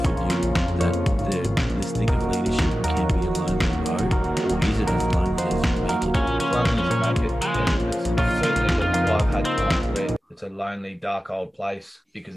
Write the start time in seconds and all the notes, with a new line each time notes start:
Already playing: C#3 F3 A#3 F4
0.04 A#1 C#4 F4 A#4 C#5, kick, closed hi-hat
0.17 A#1, closed hi-hat
0.30 snare, closed hi-hat
0.43 A#1, closed hi-hat
0.55 F2, kick, snare, closed hi-hat
0.68 F2, closed hi-hat
0.80 F2 C#4 F4 A#4 C#5, closed hi-hat
0.93 F2, closed hi-hat
1.06 G#1, kick, closed hi-hat
1.19 G#1, closed hi-hat
1.32 closed hi-hat
1.44 G#1, closed hi-hat
1.57 A#1, kick, snare, closed hi-hat
1.70 A#1, closed hi-hat
1.82 closed hi-hat
1.95 A#1, closed hi-hat
2.08 D#1 D#3 F#3 A#3 D#4 F#4 A#4, kick, closed hi-hat
2.21 D#1, closed hi-hat
2.33 closed hi-hat
2.46 D#1, closed hi-hat
2.59 D#2, kick, snare, closed hi-hat
2.71 A#1, closed hi-hat
2.84 D#2 A#3 D#4 F#4 A#4, closed hi-hat
2.97 D#2, closed hi-hat
3.10 D#1, kick, closed hi-hat
3.22 D#1, closed hi-hat
3.35 closed hi-hat
3.48 D#1, closed hi-hat
3.60 D#1, kick, snare, closed hi-hat
3.73 D#1, closed hi-hat
3.86 closed hi-hat
3.99 D#1, closed hi-hat
4.11 D#1 A#3 D#4 F#4 A#4, kick, closed hi-hat
4.24 D#1, closed hi-hat
4.37 snare, closed hi-hat
4.50 D#1, closed hi-hat
4.62 A#1, kick, snare, closed hi-hat
4.75 A#1, closed hi-hat
4.87 A#1 A#3 D#4 F#4 A#4, closed hi-hat
5.00 A#1, closed hi-hat
5.13 D#1, kick, closed hi-hat
5.26 D#1, closed hi-hat
5.38 A#3 D#4 F#4 C5, closed hi-hat
5.51 D#1, closed hi-hat
5.64 D#1, kick, snare, closed hi-hat
5.76 D#1, closed hi-hat
5.89 A#3 D#4 F#4 A#4, closed hi-hat
6.02 D#1, closed hi-hat
6.14 A#1 C#3 F3 C#4 F4 A#4 C#5, kick, closed hi-hat
6.27 A#1, closed hi-hat
6.40 C#4, closed hi-hat
6.53 A#1, closed hi-hat
6.65 A#2, kick, snare, closed hi-hat
6.78 F2 C#4, closed hi-hat
6.90 A#2 C#4 F4 A#4 C#5, closed hi-hat
7.03 A#2, closed hi-hat
7.16 A#1, kick, closed hi-hat
7.29 A#1, closed hi-hat
7.42 G#3, closed hi-hat
7.54 A#1, closed hi-hat
7.67 A#1, kick, snare, closed hi-hat
7.80 A#1, closed hi-hat
7.92 closed hi-hat
8.05 A#1, closed hi-hat
8.18 A#1 C#4 D#4 F4 A#4 C#5, kick, closed hi-hat
8.30 A#1, closed hi-hat
8.43 F4, snare, closed hi-hat
8.56 A#1, closed hi-hat
8.69 F2, kick, snare, closed hi-hat
8.81 F2 F4, closed hi-hat
8.94 F2 C#3 F4 A#4 F5, closed hi-hat
9.07 F2, closed hi-hat
9.20 G#1, kick, closed hi-hat
9.32 G#1, closed hi-hat
9.45 C4, closed hi-hat
9.58 G#1, closed hi-hat
9.70 A#1, kick, snare, closed hi-hat
9.83 A#1, closed hi-hat
9.96 closed hi-hat
10.09 A#1, closed hi-hat